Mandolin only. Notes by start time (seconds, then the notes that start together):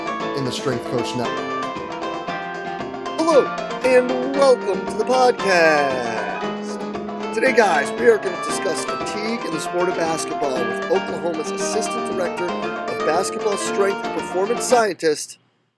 Already playing: E4
0.22 A4
1.25 A4
2.29 G4
3.33 F4
4.34 A#4
5.39 A4
5.90 A4
6.35 G#4
6.41 F#4
7.46 E4
7.99 E4
8.50 G4
9.00 G4
9.53 F4
10.56 E4
11.60 D#4
12.63 F4
13.60 E4
13.67 F4
14.71 G4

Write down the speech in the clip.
in the Strength Coach Network. Hello, and welcome to the podcast. Today, guys, we are going to discuss fatigue in the sport of basketball with Oklahoma's Assistant Director of Basketball Strength and Performance Scientist,